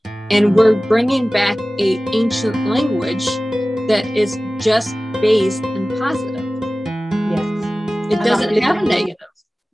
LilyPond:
\new Staff \with { instrumentName = "Nylon-string guitar" } { \time 3/4 \key a \minor \tempo 4 = 80 << { \tuplet 3/2 { r4 c''8 } r2 | r2. | \tuplet 3/2 { r4 c''8 } r2 | \tuplet 3/2 { r4 gis'8 } r2 | } \\ { \tuplet 3/2 { a,8 c'4 c'8 c''8 b'8 c''8 c'8 c''8 } | \tuplet 3/2 { a,8 c'8 c''8 c'8 c''8 b'8 c''8 c'8 c''8 } | \tuplet 3/2 { a,8 c'4 c'8 c''8 b'8 c''8 c'8 c''8 } | \tuplet 3/2 { e8 gis4 gis8 gis'8 f'8 gis'8 gis8 gis'8 } | } >> }